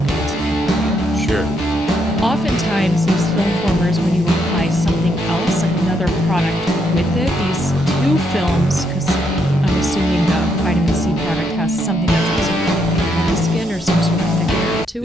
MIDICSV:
0, 0, Header, 1, 8, 480
1, 0, Start_track
1, 0, Tempo, 600000
1, 72, Time_signature, 4, 2, 24, 8
1, 11878, End_track
2, 0, Start_track
2, 0, Title_t, "Tonewheel organ"
2, 0, Program_c, 0, 16
2, 68, Note_on_c, 0, 69, 63
2, 73, Note_on_c, 0, 62, 61
2, 73, Note_on_c, 0, 76, 73
2, 1969, Note_off_c, 0, 69, 0
2, 1971, Note_off_c, 0, 62, 0
2, 1971, Note_off_c, 0, 76, 0
2, 1987, Note_on_c, 0, 71, 67
2, 1988, Note_on_c, 0, 64, 59
2, 1993, Note_on_c, 0, 57, 62
2, 5791, Note_off_c, 0, 64, 0
2, 5791, Note_off_c, 0, 71, 0
2, 5794, Note_off_c, 0, 57, 0
2, 5828, Note_on_c, 0, 66, 57
2, 5828, Note_on_c, 0, 73, 56
2, 5829, Note_on_c, 0, 78, 76
2, 7728, Note_off_c, 0, 66, 0
2, 7728, Note_off_c, 0, 73, 0
2, 7729, Note_off_c, 0, 78, 0
2, 7753, Note_on_c, 0, 69, 58
2, 7754, Note_on_c, 0, 76, 73
2, 7756, Note_on_c, 0, 62, 64
2, 9655, Note_off_c, 0, 69, 0
2, 9655, Note_off_c, 0, 76, 0
2, 9656, Note_off_c, 0, 62, 0
2, 9679, Note_on_c, 0, 76, 68
2, 9682, Note_on_c, 0, 61, 64
2, 9684, Note_on_c, 0, 69, 62
2, 11878, Note_off_c, 0, 61, 0
2, 11878, Note_off_c, 0, 69, 0
2, 11878, Note_off_c, 0, 76, 0
2, 11878, End_track
3, 0, Start_track
3, 0, Title_t, "Distorted electric guitar"
3, 0, Program_c, 1, 30
3, 63, Note_on_c, 1, 50, 78
3, 65, Note_on_c, 1, 57, 69
3, 71, Note_on_c, 1, 62, 92
3, 287, Note_off_c, 1, 50, 0
3, 291, Note_off_c, 1, 57, 0
3, 297, Note_off_c, 1, 62, 0
3, 297, Note_on_c, 1, 50, 88
3, 301, Note_on_c, 1, 57, 94
3, 306, Note_on_c, 1, 62, 94
3, 530, Note_off_c, 1, 50, 0
3, 532, Note_off_c, 1, 57, 0
3, 534, Note_off_c, 1, 62, 0
3, 546, Note_on_c, 1, 50, 80
3, 548, Note_on_c, 1, 57, 78
3, 765, Note_off_c, 1, 50, 0
3, 766, Note_off_c, 1, 57, 0
3, 787, Note_on_c, 1, 50, 59
3, 787, Note_on_c, 1, 57, 72
3, 1005, Note_off_c, 1, 50, 0
3, 1005, Note_off_c, 1, 57, 0
3, 1029, Note_on_c, 1, 50, 65
3, 1032, Note_on_c, 1, 57, 70
3, 1246, Note_off_c, 1, 50, 0
3, 1247, Note_off_c, 1, 57, 0
3, 1264, Note_on_c, 1, 50, 80
3, 1268, Note_on_c, 1, 62, 96
3, 1269, Note_on_c, 1, 57, 88
3, 1492, Note_off_c, 1, 50, 0
3, 1493, Note_off_c, 1, 57, 0
3, 1494, Note_off_c, 1, 62, 0
3, 1501, Note_on_c, 1, 50, 73
3, 1503, Note_on_c, 1, 57, 75
3, 1721, Note_off_c, 1, 50, 0
3, 1722, Note_off_c, 1, 57, 0
3, 1743, Note_on_c, 1, 50, 59
3, 1745, Note_on_c, 1, 57, 70
3, 1962, Note_off_c, 1, 50, 0
3, 1963, Note_off_c, 1, 57, 0
3, 1986, Note_on_c, 1, 45, 82
3, 1989, Note_on_c, 1, 52, 79
3, 1994, Note_on_c, 1, 57, 94
3, 2213, Note_off_c, 1, 45, 0
3, 2214, Note_off_c, 1, 52, 0
3, 2217, Note_off_c, 1, 57, 0
3, 2228, Note_on_c, 1, 45, 67
3, 2235, Note_on_c, 1, 52, 85
3, 2444, Note_off_c, 1, 45, 0
3, 2448, Note_off_c, 1, 52, 0
3, 2464, Note_on_c, 1, 45, 64
3, 2470, Note_on_c, 1, 52, 74
3, 2682, Note_off_c, 1, 45, 0
3, 2685, Note_off_c, 1, 52, 0
3, 2705, Note_on_c, 1, 45, 78
3, 2706, Note_on_c, 1, 52, 88
3, 2713, Note_on_c, 1, 57, 83
3, 2932, Note_off_c, 1, 45, 0
3, 2932, Note_off_c, 1, 52, 0
3, 2936, Note_off_c, 1, 57, 0
3, 2946, Note_on_c, 1, 45, 66
3, 2946, Note_on_c, 1, 52, 68
3, 3163, Note_off_c, 1, 45, 0
3, 3163, Note_off_c, 1, 52, 0
3, 3188, Note_on_c, 1, 45, 64
3, 3192, Note_on_c, 1, 52, 75
3, 3403, Note_off_c, 1, 45, 0
3, 3405, Note_off_c, 1, 52, 0
3, 3416, Note_on_c, 1, 45, 84
3, 3419, Note_on_c, 1, 52, 97
3, 3425, Note_on_c, 1, 57, 102
3, 3647, Note_off_c, 1, 45, 0
3, 3648, Note_off_c, 1, 52, 0
3, 3651, Note_off_c, 1, 57, 0
3, 3658, Note_on_c, 1, 45, 66
3, 3663, Note_on_c, 1, 52, 79
3, 3878, Note_off_c, 1, 45, 0
3, 3880, Note_off_c, 1, 52, 0
3, 3902, Note_on_c, 1, 45, 75
3, 3905, Note_on_c, 1, 52, 76
3, 4120, Note_off_c, 1, 45, 0
3, 4121, Note_off_c, 1, 52, 0
3, 4138, Note_on_c, 1, 45, 85
3, 4139, Note_on_c, 1, 52, 99
3, 4144, Note_on_c, 1, 57, 96
3, 4367, Note_off_c, 1, 45, 0
3, 4367, Note_off_c, 1, 52, 0
3, 4370, Note_off_c, 1, 57, 0
3, 4378, Note_on_c, 1, 45, 77
3, 4382, Note_on_c, 1, 52, 85
3, 4597, Note_off_c, 1, 45, 0
3, 4599, Note_off_c, 1, 52, 0
3, 4617, Note_on_c, 1, 45, 68
3, 4619, Note_on_c, 1, 52, 66
3, 4836, Note_off_c, 1, 45, 0
3, 4838, Note_off_c, 1, 52, 0
3, 4857, Note_on_c, 1, 45, 69
3, 4859, Note_on_c, 1, 52, 83
3, 5076, Note_off_c, 1, 45, 0
3, 5078, Note_off_c, 1, 52, 0
3, 5098, Note_on_c, 1, 45, 87
3, 5101, Note_on_c, 1, 52, 90
3, 5101, Note_on_c, 1, 57, 85
3, 5324, Note_off_c, 1, 45, 0
3, 5328, Note_off_c, 1, 52, 0
3, 5328, Note_off_c, 1, 57, 0
3, 5334, Note_on_c, 1, 45, 81
3, 5339, Note_on_c, 1, 52, 77
3, 5555, Note_off_c, 1, 45, 0
3, 5558, Note_off_c, 1, 52, 0
3, 5570, Note_on_c, 1, 45, 65
3, 5579, Note_on_c, 1, 52, 65
3, 5793, Note_off_c, 1, 45, 0
3, 5797, Note_off_c, 1, 52, 0
3, 5806, Note_on_c, 1, 42, 85
3, 5813, Note_on_c, 1, 49, 81
3, 5818, Note_on_c, 1, 54, 88
3, 6041, Note_off_c, 1, 42, 0
3, 6044, Note_off_c, 1, 49, 0
3, 6046, Note_off_c, 1, 54, 0
3, 6053, Note_on_c, 1, 42, 77
3, 6054, Note_on_c, 1, 49, 75
3, 6274, Note_off_c, 1, 42, 0
3, 6275, Note_off_c, 1, 49, 0
3, 6292, Note_on_c, 1, 42, 65
3, 6297, Note_on_c, 1, 49, 83
3, 6514, Note_off_c, 1, 42, 0
3, 6517, Note_off_c, 1, 49, 0
3, 6532, Note_on_c, 1, 42, 82
3, 6534, Note_on_c, 1, 49, 86
3, 6539, Note_on_c, 1, 54, 80
3, 6762, Note_off_c, 1, 42, 0
3, 6765, Note_off_c, 1, 49, 0
3, 6767, Note_off_c, 1, 54, 0
3, 6772, Note_on_c, 1, 42, 61
3, 6773, Note_on_c, 1, 49, 64
3, 6994, Note_off_c, 1, 42, 0
3, 6995, Note_off_c, 1, 49, 0
3, 7012, Note_on_c, 1, 42, 73
3, 7018, Note_on_c, 1, 49, 75
3, 7234, Note_off_c, 1, 42, 0
3, 7237, Note_off_c, 1, 49, 0
3, 7254, Note_on_c, 1, 42, 82
3, 7258, Note_on_c, 1, 49, 102
3, 7258, Note_on_c, 1, 54, 99
3, 7485, Note_off_c, 1, 42, 0
3, 7487, Note_off_c, 1, 54, 0
3, 7488, Note_off_c, 1, 49, 0
3, 7496, Note_on_c, 1, 42, 70
3, 7501, Note_on_c, 1, 49, 70
3, 7717, Note_off_c, 1, 42, 0
3, 7719, Note_off_c, 1, 49, 0
3, 7733, Note_on_c, 1, 50, 81
3, 7736, Note_on_c, 1, 57, 77
3, 7740, Note_on_c, 1, 62, 88
3, 7965, Note_off_c, 1, 50, 0
3, 7967, Note_off_c, 1, 57, 0
3, 7969, Note_off_c, 1, 62, 0
3, 7975, Note_on_c, 1, 50, 99
3, 7978, Note_on_c, 1, 57, 100
3, 7983, Note_on_c, 1, 62, 96
3, 8206, Note_off_c, 1, 50, 0
3, 8208, Note_off_c, 1, 57, 0
3, 8210, Note_off_c, 1, 62, 0
3, 8217, Note_on_c, 1, 50, 70
3, 8219, Note_on_c, 1, 57, 82
3, 8438, Note_off_c, 1, 50, 0
3, 8439, Note_off_c, 1, 57, 0
3, 8463, Note_on_c, 1, 50, 65
3, 8464, Note_on_c, 1, 57, 66
3, 8681, Note_off_c, 1, 50, 0
3, 8682, Note_off_c, 1, 57, 0
3, 8707, Note_on_c, 1, 50, 67
3, 8708, Note_on_c, 1, 57, 72
3, 8924, Note_off_c, 1, 50, 0
3, 8924, Note_off_c, 1, 57, 0
3, 8939, Note_on_c, 1, 50, 95
3, 8943, Note_on_c, 1, 57, 88
3, 8944, Note_on_c, 1, 62, 88
3, 9170, Note_off_c, 1, 50, 0
3, 9172, Note_off_c, 1, 57, 0
3, 9172, Note_off_c, 1, 62, 0
3, 9181, Note_on_c, 1, 50, 69
3, 9183, Note_on_c, 1, 57, 82
3, 9402, Note_off_c, 1, 50, 0
3, 9402, Note_off_c, 1, 57, 0
3, 9428, Note_on_c, 1, 50, 66
3, 9433, Note_on_c, 1, 57, 69
3, 9645, Note_off_c, 1, 50, 0
3, 9648, Note_off_c, 1, 57, 0
3, 9663, Note_on_c, 1, 45, 90
3, 9667, Note_on_c, 1, 52, 89
3, 9671, Note_on_c, 1, 57, 95
3, 9900, Note_off_c, 1, 45, 0
3, 9902, Note_off_c, 1, 52, 0
3, 9904, Note_off_c, 1, 57, 0
3, 9908, Note_on_c, 1, 55, 92
3, 9909, Note_on_c, 1, 62, 110
3, 9914, Note_on_c, 1, 67, 106
3, 10143, Note_off_c, 1, 55, 0
3, 10143, Note_off_c, 1, 62, 0
3, 10146, Note_off_c, 1, 67, 0
3, 10150, Note_on_c, 1, 45, 60
3, 10151, Note_on_c, 1, 52, 67
3, 10343, Note_off_c, 1, 45, 0
3, 10344, Note_off_c, 1, 52, 0
3, 10389, Note_on_c, 1, 52, 88
3, 10390, Note_on_c, 1, 59, 82
3, 10392, Note_on_c, 1, 64, 98
3, 10618, Note_off_c, 1, 52, 0
3, 10623, Note_on_c, 1, 45, 56
3, 10624, Note_off_c, 1, 59, 0
3, 10626, Note_off_c, 1, 64, 0
3, 10627, Note_on_c, 1, 52, 64
3, 10821, Note_off_c, 1, 45, 0
3, 10823, Note_off_c, 1, 52, 0
3, 11106, Note_on_c, 1, 45, 73
3, 11110, Note_on_c, 1, 52, 77
3, 11303, Note_off_c, 1, 45, 0
3, 11305, Note_off_c, 1, 52, 0
3, 11349, Note_on_c, 1, 45, 66
3, 11353, Note_on_c, 1, 52, 72
3, 11545, Note_off_c, 1, 45, 0
3, 11547, Note_off_c, 1, 52, 0
3, 11587, Note_on_c, 1, 45, 94
3, 11587, Note_on_c, 1, 52, 97
3, 11594, Note_on_c, 1, 57, 100
3, 11825, Note_off_c, 1, 45, 0
3, 11825, Note_off_c, 1, 52, 0
3, 11828, Note_off_c, 1, 57, 0
3, 11878, End_track
4, 0, Start_track
4, 0, Title_t, "Fingered electric bass"
4, 0, Program_c, 2, 33
4, 66, Note_on_c, 2, 38, 87
4, 214, Note_off_c, 2, 38, 0
4, 312, Note_on_c, 2, 38, 83
4, 458, Note_off_c, 2, 38, 0
4, 549, Note_on_c, 2, 38, 85
4, 697, Note_off_c, 2, 38, 0
4, 786, Note_on_c, 2, 38, 88
4, 934, Note_off_c, 2, 38, 0
4, 1027, Note_on_c, 2, 38, 83
4, 1175, Note_off_c, 2, 38, 0
4, 1271, Note_on_c, 2, 38, 87
4, 1417, Note_off_c, 2, 38, 0
4, 1509, Note_on_c, 2, 38, 85
4, 1656, Note_off_c, 2, 38, 0
4, 1749, Note_on_c, 2, 45, 76
4, 1896, Note_off_c, 2, 45, 0
4, 1988, Note_on_c, 2, 33, 87
4, 2135, Note_off_c, 2, 33, 0
4, 2225, Note_on_c, 2, 33, 85
4, 2373, Note_off_c, 2, 33, 0
4, 2465, Note_on_c, 2, 33, 86
4, 2612, Note_off_c, 2, 33, 0
4, 2701, Note_on_c, 2, 33, 79
4, 2850, Note_off_c, 2, 33, 0
4, 2942, Note_on_c, 2, 33, 76
4, 3236, Note_off_c, 2, 33, 0
4, 3417, Note_on_c, 2, 40, 77
4, 3566, Note_off_c, 2, 40, 0
4, 3659, Note_on_c, 2, 33, 68
4, 3808, Note_off_c, 2, 33, 0
4, 3900, Note_on_c, 2, 33, 78
4, 4048, Note_off_c, 2, 33, 0
4, 4142, Note_on_c, 2, 33, 86
4, 4289, Note_off_c, 2, 33, 0
4, 4376, Note_on_c, 2, 33, 87
4, 4525, Note_off_c, 2, 33, 0
4, 4612, Note_on_c, 2, 33, 85
4, 4763, Note_off_c, 2, 33, 0
4, 4855, Note_on_c, 2, 33, 74
4, 5004, Note_off_c, 2, 33, 0
4, 5102, Note_on_c, 2, 33, 85
4, 5249, Note_off_c, 2, 33, 0
4, 5338, Note_on_c, 2, 33, 78
4, 5486, Note_off_c, 2, 33, 0
4, 5577, Note_on_c, 2, 29, 81
4, 5726, Note_off_c, 2, 29, 0
4, 5818, Note_on_c, 2, 30, 76
4, 5967, Note_off_c, 2, 30, 0
4, 6068, Note_on_c, 2, 30, 90
4, 6213, Note_off_c, 2, 30, 0
4, 6303, Note_on_c, 2, 30, 94
4, 6450, Note_off_c, 2, 30, 0
4, 6548, Note_on_c, 2, 30, 85
4, 6693, Note_off_c, 2, 30, 0
4, 6780, Note_on_c, 2, 30, 81
4, 7075, Note_off_c, 2, 30, 0
4, 7266, Note_on_c, 2, 37, 82
4, 7412, Note_off_c, 2, 37, 0
4, 7500, Note_on_c, 2, 30, 80
4, 7648, Note_off_c, 2, 30, 0
4, 7746, Note_on_c, 2, 38, 78
4, 7893, Note_off_c, 2, 38, 0
4, 7988, Note_on_c, 2, 38, 83
4, 8134, Note_off_c, 2, 38, 0
4, 8226, Note_on_c, 2, 38, 79
4, 8373, Note_off_c, 2, 38, 0
4, 8465, Note_on_c, 2, 38, 84
4, 8613, Note_off_c, 2, 38, 0
4, 8704, Note_on_c, 2, 38, 79
4, 8852, Note_off_c, 2, 38, 0
4, 8946, Note_on_c, 2, 32, 85
4, 9094, Note_off_c, 2, 32, 0
4, 9664, Note_on_c, 2, 33, 91
4, 9890, Note_off_c, 2, 33, 0
4, 9904, Note_on_c, 2, 43, 94
4, 10131, Note_off_c, 2, 43, 0
4, 10147, Note_on_c, 2, 33, 79
4, 10373, Note_off_c, 2, 33, 0
4, 10386, Note_on_c, 2, 40, 91
4, 10612, Note_off_c, 2, 40, 0
4, 10622, Note_on_c, 2, 33, 66
4, 10851, Note_off_c, 2, 33, 0
4, 11115, Note_on_c, 2, 33, 77
4, 11339, Note_off_c, 2, 33, 0
4, 11356, Note_on_c, 2, 33, 75
4, 11580, Note_off_c, 2, 33, 0
4, 11589, Note_on_c, 2, 33, 94
4, 11816, Note_off_c, 2, 33, 0
4, 11878, End_track
5, 0, Start_track
5, 0, Title_t, "Muted distorted electric guitar strokes"
5, 11834, Note_on_c, 9, 29, 64
5, 11878, Note_off_c, 9, 29, 0
5, 11878, End_track
6, 0, Start_track
6, 0, Title_t, "Muted fingered electric bass strokes"
6, 11832, Note_on_c, 9, 29, 39
6, 11878, Note_off_c, 9, 29, 0
6, 11878, End_track
7, 0, Start_track
7, 0, Title_t, "Muted overdriven electric guitar strokes"
7, 11838, Note_on_c, 9, 29, 64
7, 11878, Note_off_c, 9, 29, 0
7, 11878, End_track
8, 0, Start_track
8, 0, Title_t, "Drums"
8, 68, Note_on_c, 9, 36, 105
8, 68, Note_on_c, 9, 46, 74
8, 148, Note_off_c, 9, 36, 0
8, 148, Note_off_c, 9, 46, 0
8, 308, Note_on_c, 9, 46, 55
8, 388, Note_off_c, 9, 46, 0
8, 547, Note_on_c, 9, 38, 105
8, 547, Note_on_c, 9, 46, 65
8, 627, Note_off_c, 9, 38, 0
8, 627, Note_off_c, 9, 46, 0
8, 786, Note_on_c, 9, 46, 51
8, 866, Note_off_c, 9, 46, 0
8, 1025, Note_on_c, 9, 46, 69
8, 1027, Note_on_c, 9, 36, 108
8, 1105, Note_off_c, 9, 46, 0
8, 1107, Note_off_c, 9, 36, 0
8, 1268, Note_on_c, 9, 46, 47
8, 1348, Note_off_c, 9, 46, 0
8, 1507, Note_on_c, 9, 38, 101
8, 1507, Note_on_c, 9, 46, 58
8, 1587, Note_off_c, 9, 38, 0
8, 1587, Note_off_c, 9, 46, 0
8, 1748, Note_on_c, 9, 36, 68
8, 1749, Note_on_c, 9, 46, 46
8, 1828, Note_off_c, 9, 36, 0
8, 1829, Note_off_c, 9, 46, 0
8, 1985, Note_on_c, 9, 46, 64
8, 1987, Note_on_c, 9, 36, 103
8, 2065, Note_off_c, 9, 46, 0
8, 2067, Note_off_c, 9, 36, 0
8, 2229, Note_on_c, 9, 46, 50
8, 2309, Note_off_c, 9, 46, 0
8, 2463, Note_on_c, 9, 38, 102
8, 2463, Note_on_c, 9, 46, 62
8, 2543, Note_off_c, 9, 38, 0
8, 2543, Note_off_c, 9, 46, 0
8, 2700, Note_on_c, 9, 46, 55
8, 2780, Note_off_c, 9, 46, 0
8, 2941, Note_on_c, 9, 46, 78
8, 2943, Note_on_c, 9, 36, 113
8, 3021, Note_off_c, 9, 46, 0
8, 3023, Note_off_c, 9, 36, 0
8, 3185, Note_on_c, 9, 46, 53
8, 3265, Note_off_c, 9, 46, 0
8, 3425, Note_on_c, 9, 38, 100
8, 3425, Note_on_c, 9, 46, 72
8, 3505, Note_off_c, 9, 38, 0
8, 3505, Note_off_c, 9, 46, 0
8, 3663, Note_on_c, 9, 36, 79
8, 3665, Note_on_c, 9, 46, 53
8, 3743, Note_off_c, 9, 36, 0
8, 3745, Note_off_c, 9, 46, 0
8, 3899, Note_on_c, 9, 46, 71
8, 3902, Note_on_c, 9, 36, 104
8, 3979, Note_off_c, 9, 46, 0
8, 3982, Note_off_c, 9, 36, 0
8, 4143, Note_on_c, 9, 46, 55
8, 4223, Note_off_c, 9, 46, 0
8, 4378, Note_on_c, 9, 38, 104
8, 4378, Note_on_c, 9, 46, 69
8, 4458, Note_off_c, 9, 38, 0
8, 4458, Note_off_c, 9, 46, 0
8, 4618, Note_on_c, 9, 46, 52
8, 4698, Note_off_c, 9, 46, 0
8, 4855, Note_on_c, 9, 46, 73
8, 4859, Note_on_c, 9, 36, 118
8, 4935, Note_off_c, 9, 46, 0
8, 4939, Note_off_c, 9, 36, 0
8, 5096, Note_on_c, 9, 46, 44
8, 5176, Note_off_c, 9, 46, 0
8, 5339, Note_on_c, 9, 38, 105
8, 5339, Note_on_c, 9, 46, 66
8, 5419, Note_off_c, 9, 38, 0
8, 5419, Note_off_c, 9, 46, 0
8, 5578, Note_on_c, 9, 46, 46
8, 5579, Note_on_c, 9, 36, 72
8, 5658, Note_off_c, 9, 46, 0
8, 5659, Note_off_c, 9, 36, 0
8, 5817, Note_on_c, 9, 46, 66
8, 5819, Note_on_c, 9, 36, 106
8, 5897, Note_off_c, 9, 46, 0
8, 5899, Note_off_c, 9, 36, 0
8, 6061, Note_on_c, 9, 46, 50
8, 6141, Note_off_c, 9, 46, 0
8, 6180, Note_on_c, 9, 38, 30
8, 6260, Note_off_c, 9, 38, 0
8, 6300, Note_on_c, 9, 38, 104
8, 6300, Note_on_c, 9, 46, 69
8, 6380, Note_off_c, 9, 38, 0
8, 6380, Note_off_c, 9, 46, 0
8, 6545, Note_on_c, 9, 46, 51
8, 6625, Note_off_c, 9, 46, 0
8, 6781, Note_on_c, 9, 36, 112
8, 6782, Note_on_c, 9, 46, 69
8, 6861, Note_off_c, 9, 36, 0
8, 6862, Note_off_c, 9, 46, 0
8, 7028, Note_on_c, 9, 46, 48
8, 7108, Note_off_c, 9, 46, 0
8, 7264, Note_on_c, 9, 38, 100
8, 7264, Note_on_c, 9, 46, 74
8, 7344, Note_off_c, 9, 38, 0
8, 7344, Note_off_c, 9, 46, 0
8, 7504, Note_on_c, 9, 36, 72
8, 7505, Note_on_c, 9, 46, 50
8, 7584, Note_off_c, 9, 36, 0
8, 7585, Note_off_c, 9, 46, 0
8, 7742, Note_on_c, 9, 46, 81
8, 7743, Note_on_c, 9, 36, 97
8, 7822, Note_off_c, 9, 46, 0
8, 7823, Note_off_c, 9, 36, 0
8, 7982, Note_on_c, 9, 46, 52
8, 8062, Note_off_c, 9, 46, 0
8, 8104, Note_on_c, 9, 38, 31
8, 8184, Note_off_c, 9, 38, 0
8, 8222, Note_on_c, 9, 38, 105
8, 8222, Note_on_c, 9, 46, 71
8, 8302, Note_off_c, 9, 38, 0
8, 8302, Note_off_c, 9, 46, 0
8, 8462, Note_on_c, 9, 46, 53
8, 8542, Note_off_c, 9, 46, 0
8, 8701, Note_on_c, 9, 46, 73
8, 8702, Note_on_c, 9, 36, 108
8, 8781, Note_off_c, 9, 46, 0
8, 8782, Note_off_c, 9, 36, 0
8, 8942, Note_on_c, 9, 46, 48
8, 9022, Note_off_c, 9, 46, 0
8, 9662, Note_on_c, 9, 49, 118
8, 9664, Note_on_c, 9, 36, 98
8, 9742, Note_off_c, 9, 49, 0
8, 9744, Note_off_c, 9, 36, 0
8, 9900, Note_on_c, 9, 46, 64
8, 9904, Note_on_c, 9, 36, 101
8, 9980, Note_off_c, 9, 46, 0
8, 9984, Note_off_c, 9, 36, 0
8, 10139, Note_on_c, 9, 38, 105
8, 10139, Note_on_c, 9, 46, 81
8, 10219, Note_off_c, 9, 38, 0
8, 10219, Note_off_c, 9, 46, 0
8, 10385, Note_on_c, 9, 46, 59
8, 10386, Note_on_c, 9, 36, 102
8, 10465, Note_off_c, 9, 46, 0
8, 10466, Note_off_c, 9, 36, 0
8, 10623, Note_on_c, 9, 46, 90
8, 10626, Note_on_c, 9, 36, 98
8, 10703, Note_off_c, 9, 46, 0
8, 10706, Note_off_c, 9, 36, 0
8, 10860, Note_on_c, 9, 46, 50
8, 10940, Note_off_c, 9, 46, 0
8, 11101, Note_on_c, 9, 38, 107
8, 11101, Note_on_c, 9, 46, 81
8, 11181, Note_off_c, 9, 38, 0
8, 11181, Note_off_c, 9, 46, 0
8, 11345, Note_on_c, 9, 46, 65
8, 11425, Note_off_c, 9, 46, 0
8, 11585, Note_on_c, 9, 46, 85
8, 11589, Note_on_c, 9, 36, 103
8, 11665, Note_off_c, 9, 46, 0
8, 11669, Note_off_c, 9, 36, 0
8, 11829, Note_on_c, 9, 46, 56
8, 11878, Note_off_c, 9, 46, 0
8, 11878, End_track
0, 0, End_of_file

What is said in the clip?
good SPF value. Sure. Oftentimes, these film formers, when you apply something else, like another product with it, these two films, because I'm assuming the vitamin C product has something that's also creating a film on the skin or some sort of thickener to